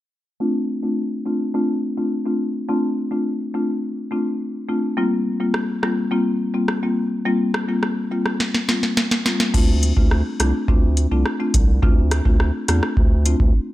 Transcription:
0.40 0.80 A3 medium
0.40 0.80 C4 medium
0.40 0.80 D4 medium
0.40 0.80 F4 medium
0.83 1.22 A3 medium
0.83 1.22 C4 medium
0.83 1.23 D4 medium
0.83 1.23 F4 medium
1.26 1.52 A3 medium
1.26 1.52 C4 medium
1.26 1.52 D4 medium
1.26 1.52 F4 medium
1.54 1.94 A3 medium
1.54 1.94 C4 medium
1.54 1.94 D4 medium
1.54 1.94 F4 loud
1.97 2.09 A3 medium
1.97 2.09 C4 medium
1.97 2.09 D4 medium
1.97 2.10 F4 medium
2.26 2.38 A3 medium
2.26 2.38 C4 medium
2.26 2.38 D4 medium
2.26 2.38 F4 medium
2.69 3.08 A3 medium
2.69 3.08 C4 medium
2.69 3.08 D4 medium
2.69 3.08 F4 loud
3.11 3.51 A3 medium
3.11 3.51 C4 medium
3.11 3.51 D4 medium
3.11 3.51 F4 medium
3.54 3.81 A3 medium
3.54 3.81 C4 medium
3.54 3.81 D4 medium
3.54 3.81 F4 medium
4.11 4.23 A3 medium
4.11 4.24 C4 medium
4.11 4.24 D4 medium
4.11 4.24 F4 medium
4.69 4.81 A3 medium
4.69 4.81 C4 medium
4.69 4.81 D4 medium
4.69 4.81 F4 medium
4.97 5.37 G3 medium
4.97 5.37 A#3 medium
4.97 5.37 C4 medium
4.97 5.37 F4 loud
5.40 5.79 G3 medium
5.40 5.80 A#3 medium
5.40 5.80 C4 medium
5.40 5.80 F4 medium
5.54 cross-stick medium
5.83 6.09 G3 medium
5.83 6.09 A#3 medium
5.83 6.09 C4 medium
5.83 6.09 F4 medium
5.83 cross-stick medium
6.11 6.51 G3 medium
6.11 6.51 A#3 medium
6.11 6.51 C4 medium
6.11 6.51 F4 loud
6.54 6.66 G3 medium
6.54 6.66 A#3 medium
6.54 6.66 C4 medium
6.54 6.66 F4 medium
6.68 cross-stick medium
6.83 6.95 G3 medium
6.83 6.95 A#3 medium
6.83 6.95 C4 medium
6.83 6.95 F4 medium
7.25 7.65 G3 loud
7.25 7.65 A#3 medium
7.25 7.65 C4 medium
7.25 7.65 F4 loud
7.54 cross-stick loud
7.68 8.08 G3 medium
7.68 8.08 A#3 medium
7.68 8.08 C4 medium
7.68 8.08 F4 medium
7.83 cross-stick medium
8.11 8.38 G3 medium
8.11 8.38 A#3 medium
8.11 8.38 C4 medium
8.11 8.38 F4 medium
8.26 cross-stick medium
8.40 snare medium
8.54 snare soft
8.68 8.80 G3 medium
8.68 8.81 A#3 medium
8.68 8.81 C4 medium
8.68 8.81 F4 medium
8.68 snare medium
8.83 snare medium
8.97 snare medium
9.11 snare medium
9.25 9.38 G3 medium
9.25 9.38 A#3 medium
9.25 9.38 C4 medium
9.25 9.38 F4 medium
9.25 snare medium
9.40 snare medium
9.54 9.93 D2 loud
9.54 9.93 A3 medium
9.54 9.94 C4 medium
9.54 9.94 D4 medium
9.54 9.94 F4 loud
9.54 kick loud
9.54 crash medium
9.83 closed hi-hat medium
9.97 10.23 D2 medium
9.97 10.36 A3 medium
9.97 10.36 C4 medium
9.97 10.37 D4 medium
9.97 10.37 F4 medium
9.97 kick medium
10.11 cross-stick medium
10.40 10.53 C2 medium
10.40 10.66 A3 medium
10.40 10.66 C4 medium
10.40 10.66 D4 medium
10.40 10.66 F4 medium
10.40 cross-stick medium
10.40 closed hi-hat medium
10.68 11.07 D2 medium
10.68 11.08 A3 medium
10.68 11.08 C4 medium
10.68 11.08 D4 medium
10.68 11.08 F4 loud
10.68 kick medium
10.97 closed hi-hat medium
11.11 11.24 C2 medium
11.11 11.23 A3 medium
11.11 11.24 C4 medium
11.11 11.24 D4 medium
11.11 11.24 F4 medium
11.26 cross-stick medium
11.40 11.52 A3 medium
11.40 11.52 C4 medium
11.40 11.52 D4 medium
11.40 11.52 F4 medium
11.54 11.80 C2 loud
11.54 kick medium
11.54 closed hi-hat medium
11.83 12.21 D2 loud
11.83 12.22 A3 medium
11.83 12.22 C4 medium
11.83 12.22 D4 medium
11.83 12.22 F4 loud
11.83 kick loud
12.11 cross-stick loud
12.11 closed hi-hat medium
12.25 12.51 D2 medium
12.25 12.65 A3 medium
12.25 12.65 C4 medium
12.25 12.65 D4 medium
12.25 12.65 F4 medium
12.25 kick medium
12.40 cross-stick medium
12.68 12.81 E2 medium
12.68 12.95 A3 medium
12.68 12.95 C4 medium
12.68 12.95 D4 medium
12.68 12.95 F4 medium
12.68 cross-stick medium
12.68 closed hi-hat medium
12.83 cross-stick medium
12.97 13.35 D2 loud
12.97 kick medium
13.26 13.38 A3 medium
13.26 13.38 C4 medium
13.26 13.38 D4 medium
13.26 13.38 F4 medium
13.26 closed hi-hat medium
13.40 13.53 D2 medium
13.40 kick medium

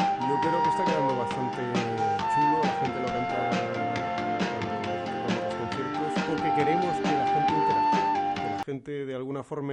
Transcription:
0.00 0.16 G1 medium
0.00 0.20 D#4 medium
0.00 0.20 G4 medium
0.00 0.16 G5 loud
0.20 0.39 A#1 medium
0.20 0.43 D#4 medium
0.20 0.42 G4 medium
0.20 1.48 A#5 loud
0.20 ride medium
0.42 0.79 C2 medium
0.42 0.64 G4 medium
0.42 0.65 A#4 loud
0.42 kick loud
0.42 ride medium
0.65 0.87 D#4 medium
0.65 0.86 G4 medium
0.65 kick medium
0.65 ride medium
0.86 1.05 C2 loud
0.86 1.08 G4 medium
0.86 1.08 C5 medium
0.86 snare loud
0.86 ride medium
1.09 1.27 C2 loud
1.09 1.30 G4 medium
1.09 1.31 A#4 medium
1.09 ride medium
1.31 1.49 C2 loud
1.31 1.53 D#4 medium
1.31 1.53 G4 medium
1.31 kick medium
1.31 ride medium
1.53 1.71 C2 loud
1.53 1.75 F4 medium
1.53 1.75 A4 medium
1.53 ride medium
1.75 1.93 G1 medium
1.75 1.98 D#4 medium
1.75 1.97 G4 medium
1.75 snare loud
1.75 ride medium
1.97 2.15 G1 medium
1.97 2.20 G4 medium
1.97 2.19 A#4 medium
1.97 2.18 G5 medium
1.97 open hi-hat medium
1.97 ride medium
2.19 2.55 F1 loud
2.19 5.69 F3 medium
2.19 5.69 A3 medium
2.19 5.69 C4 medium
2.19 2.40 F4 medium
2.19 2.41 A4 loud
2.19 2.66 A5 loud
2.19 kick loud
2.19 hi-hat pedal medium
2.19 ride medium
2.41 2.64 D4 medium
2.41 2.63 F4 medium
2.41 ride medium
2.63 2.81 F1 loud
2.63 2.85 F4 medium
2.63 2.85 A#4 medium
2.63 2.88 G5 loud
2.63 snare loud
2.63 ride medium
2.85 3.03 F1 loud
2.85 3.27 F4 medium
2.85 3.27 A4 medium
2.85 3.74 F5 loud
2.85 kick medium
2.85 ride medium
3.07 3.26 F1 loud
3.07 kick medium
3.07 ride medium
3.29 3.47 F1 loud
3.29 3.52 D#4 medium
3.29 3.51 G4 medium
3.29 ride medium
3.51 3.70 G1 loud
3.51 3.74 C4 medium
3.51 3.73 F4 medium
3.51 snare loud
3.51 ride medium
3.74 3.92 G1 loud
3.74 3.96 D4 medium
3.74 3.95 F4 medium
3.74 5.03 F5 loud
3.74 ride medium
3.96 4.32 F1 loud
3.96 4.16 F4 medium
3.96 4.18 A4 loud
3.96 kick loud
3.96 ride medium
4.18 4.40 D4 medium
4.18 4.39 F4 medium
4.18 kick medium
4.18 ride medium
4.39 4.58 F1 loud
4.39 4.61 F4 medium
4.39 4.61 A#4 medium
4.39 snare loud
4.39 ride medium
4.61 4.80 F1 medium
4.61 4.83 F4 medium
4.61 4.84 A4 medium
4.61 kick loud
4.61 ride medium
4.84 5.02 F1 loud
4.84 5.06 C4 medium
4.84 5.05 F4 medium
4.84 kick medium
4.84 ride medium
5.06 5.24 F1 medium
5.06 5.28 D#4 medium
5.06 5.27 G4 medium
5.06 ride medium
5.28 5.46 A1 medium
5.28 5.50 C4 medium
5.28 5.49 F4 medium
5.28 snare loud
5.28 ride medium
5.50 5.68 F1 loud
5.50 5.72 F4 medium
5.50 5.70 A4 medium
5.50 ride medium
5.72 6.08 G1 medium
5.72 8.63 G3 medium
5.72 8.63 A#3 medium
5.72 5.94 D4 medium
5.72 8.63 D4 medium
5.72 5.94 A4 loud
5.72 kick loud
5.72 ride medium
5.94 6.17 D#4 medium
5.94 6.15 G4 medium
5.94 ride medium
6.16 6.34 G1 loud
6.16 6.38 G4 medium
6.16 6.38 A#4 medium
6.16 snare loud
6.16 ride medium
6.38 6.56 G1 loud
6.38 6.80 F4 soft
6.38 6.80 A4 medium
6.38 7.01 G5 loud
6.38 kick medium
6.38 ride medium
6.60 6.78 G1 loud
6.60 kick medium
6.60 ride medium
6.82 7.00 G1 loud
6.82 7.05 D#4 medium
6.82 7.04 G4 medium
6.82 ride medium
7.04 7.22 F1 loud
7.04 7.27 D4 medium
7.04 7.26 F4 medium
7.04 7.50 G5 loud
7.04 snare loud
7.04 ride medium
7.26 7.44 F1 loud
7.26 7.49 D#4 medium
7.26 7.48 G4 medium
7.26 ride medium
7.48 7.85 G1 medium
7.48 7.70 G4 medium
7.48 7.71 A#4 loud
7.48 8.16 A5 loud
7.48 kick loud
7.48 ride medium
7.70 7.92 D4 medium
7.70 7.92 F4 medium
7.70 kick medium
7.70 ride medium
7.92 8.10 G1 loud
7.92 8.14 D4 medium
7.92 8.14 G4 medium
7.92 snare loud
7.92 ride medium
8.14 8.33 G1 loud
8.14 8.36 D4 medium
8.14 8.36 F4 medium
8.14 8.36 G5 loud
8.14 ride medium
8.36 8.55 G1 loud
8.36 8.59 D4 medium
8.36 8.59 G4 medium
8.36 8.57 F5 medium
8.36 kick medium
8.36 ride medium
8.58 8.63 G1 loud
8.58 8.63 F4 medium
8.58 8.63 A4 medium
8.58 8.63 G5 medium
8.58 ride medium

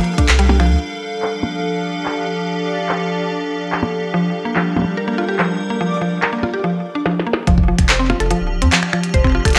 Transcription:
0.00 0.81 G3 medium
0.00 6.64 D4 medium
0.00 6.64 A4 medium
0.00 0.81 A#4 medium
0.00 6.64 F5 medium
0.18 0.26 D4 medium
0.18 kick loud
0.18 closed hi-hat soft
0.28 0.72 C2 medium
0.28 clap loud
0.28 closed hi-hat medium
0.39 0.47 G3 loud
0.39 closed hi-hat medium
0.49 0.54 G3 medium
0.49 percussion blips medium
0.60 0.70 F3 medium
0.60 finger snap medium
0.70 0.77 D2 medium
0.81 4.14 F3 medium
0.81 6.64 D4 medium
0.81 6.64 D5 medium
0.81 closed hi-hat soft
1.22 4.93 G4 loud
1.22 clap loud
1.43 percussion blips medium
2.06 clap loud
2.89 clap loud
3.72 clap loud
3.83 percussion blips medium
4.14 4.22 F3 loud
4.14 6.64 G3 medium
4.45 4.53 A#3 medium
4.56 4.65 F3 medium
4.56 clap loud
4.76 4.85 F3 medium
4.76 percussion blips medium
4.79 percussion blips medium
4.82 percussion blips soft
4.84 percussion blips soft
4.90 6.64 A#4 medium
4.97 5.06 A#4 medium
5.08 5.16 A#3 medium
5.18 5.26 F4 medium
5.29 5.37 G4 medium
5.39 5.47 F3 loud
5.39 clap loud
5.70 5.78 A#3 medium
5.81 5.91 F3 medium
6.01 6.10 F3 medium
6.22 6.30 A#4 medium
6.22 clap loud
6.33 6.41 A#3 medium
6.43 6.51 F4 medium
6.43 percussion blips medium
6.54 6.62 G4 medium
6.64 6.72 F3 medium
6.95 7.05 D4 medium
7.06 7.14 F3 medium
7.06 snare medium
7.20 snare medium
7.27 7.36 A#3 medium
7.33 snare medium
7.47 7.72 F1 loud
7.47 9.58 F3 medium
7.47 7.57 F3 loud
7.47 9.58 D4 medium
7.47 9.58 D5 medium
7.47 kick loud
7.47 closed hi-hat medium
7.58 kick medium
7.64 9.58 G4 medium
7.68 7.76 F3 medium
7.79 8.14 F1 medium
7.79 finger snap medium
7.79 kick loud
7.79 closed hi-hat medium
7.89 7.97 C5 medium
7.89 clap loud
7.89 closed hi-hat medium
7.99 8.08 C4 medium
8.10 8.18 F4 medium
8.10 finger snap medium
8.10 percussion blips medium
8.20 8.33 F1 medium
8.20 8.28 A4 medium
8.20 closed hi-hat medium
8.31 8.39 F3 loud
8.31 closed hi-hat medium
8.41 8.63 D1 medium
8.62 8.68 F2 loud
8.62 8.70 C4 medium
8.62 closed hi-hat medium
8.72 8.82 F3 loud
8.72 clap loud
8.72 closed hi-hat medium
8.83 finger snap medium
8.93 9.01 F3 medium
8.93 finger snap medium
9.04 closed hi-hat medium
9.14 9.39 F1 loud
9.14 9.22 C5 medium
9.14 kick loud
9.14 closed hi-hat medium
9.24 9.33 C4 medium
9.24 finger snap soft
9.24 kick medium
9.27 finger snap soft
9.30 finger snap soft
9.32 finger snap soft
9.35 9.43 F4 medium
9.35 finger snap soft
9.37 finger snap soft
9.40 finger snap soft
9.43 finger snap soft
9.45 9.58 F1 medium
9.45 9.53 A4 medium
9.45 finger snap medium
9.45 kick loud
9.45 closed hi-hat medium
9.48 closed hi-hat medium
9.50 closed hi-hat soft
9.53 closed hi-hat soft

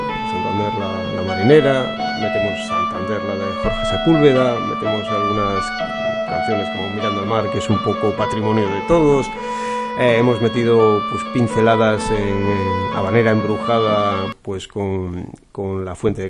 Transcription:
0.00 4.37 A2 medium
0.00 0.10 B4 medium
0.00 1.90 B4 medium
0.00 0.79 C#5 medium
0.09 0.79 A4 medium
0.09 2.28 A4 medium
0.09 frame drum medium
0.57 frame drum medium
0.80 1.29 C#5 medium
0.80 2.71 C#5 medium
0.80 frame drum soft
1.04 frame drum medium
1.27 1.52 F#5 medium
1.51 1.97 E5 medium
1.51 2.23 E5 medium
1.51 frame drum medium
1.98 2.23 F#5 medium
1.98 3.60 F#5 medium
1.98 frame drum medium
2.21 2.69 E5 medium
2.21 3.65 E5 medium
2.21 frame drum soft
2.47 frame drum medium
2.69 2.92 D5 medium
2.92 3.65 C#5 medium
2.92 3.48 C#5 medium
2.92 frame drum medium
3.42 4.37 D5 medium
3.64 4.10 E5 medium
3.64 4.14 E5 medium
3.90 5.51 F#5 medium
3.90 frame drum medium
4.11 4.37 E5 medium
4.11 4.85 E5 medium
4.35 10.09 A2 medium
4.35 4.83 D5 medium
4.35 5.08 D5 medium
4.35 frame drum medium
4.84 5.06 E5 medium
4.84 5.80 E5 medium
4.84 frame drum medium
5.08 5.57 D5 medium
5.08 6.93 D5 medium
5.08 frame drum soft
5.56 5.80 F#5 medium
5.56 6.27 F#5 medium
5.79 6.27 E5 medium
5.79 6.04 E5 medium
5.79 frame drum medium
6.05 6.51 E5 medium
6.28 7.88 F#5 medium
6.28 6.52 F#5 medium
6.28 frame drum medium
6.50 6.98 E5 medium
6.50 8.24 E5 medium
6.50 frame drum soft
6.75 frame drum medium
6.99 7.29 D5 medium
6.99 7.21 D5 medium
7.23 7.45 C#5 medium
7.23 7.72 C#5 medium
7.23 frame drum medium
7.46 7.76 C#5 medium
7.70 8.00 D5 medium
7.70 7.95 D5 medium
7.70 frame drum medium
7.94 8.17 C#5 medium
7.94 9.85 C#5 medium
7.94 frame drum soft
8.17 8.41 B4 medium
8.17 8.40 B4 medium
8.17 frame drum medium
8.42 8.58 B4 medium
8.42 8.67 B4 medium
8.59 9.36 B4 soft
8.65 10.84 A4 medium
8.65 9.36 A4 medium
8.65 frame drum medium
8.89 frame drum soft
9.12 frame drum medium
9.36 10.09 B4 medium
9.36 9.84 B4 medium
9.36 frame drum soft
9.84 11.50 B4 medium
10.07 14.32 A2 medium
10.07 10.17 C#5 medium
10.07 10.21 C#5 medium
10.07 frame drum medium
10.15 10.24 B4 medium
10.21 10.84 C#5 medium
10.21 10.81 C#5 medium
10.31 frame drum soft
10.55 frame drum medium
10.78 11.33 D5 medium
10.78 11.27 D5 medium
10.78 frame drum soft
11.25 11.49 C#5 medium
11.25 12.91 C#5 medium
11.49 11.94 B4 medium
11.49 11.74 B4 medium
11.49 frame drum medium
11.74 12.21 B4 medium
11.74 frame drum soft
11.97 12.16 A4 medium
11.97 14.17 A4 medium
11.97 frame drum medium
12.14 12.23 C#5 medium
12.21 12.67 B4 medium
12.21 12.93 B4 medium
12.21 frame drum soft
12.45 frame drum medium
12.68 14.32 B4 medium
12.91 13.06 C#5 medium
12.91 13.63 C#5 medium
12.91 frame drum medium
13.07 13.22 C#5 medium
13.16 frame drum soft
13.23 13.38 C#5 medium
13.39 13.68 C#5 medium
13.39 frame drum medium
13.62 13.86 D5 medium
13.62 14.13 D5 medium
13.62 frame drum soft
13.86 14.15 D5 medium
13.86 frame drum medium
14.09 14.32 C#5 medium

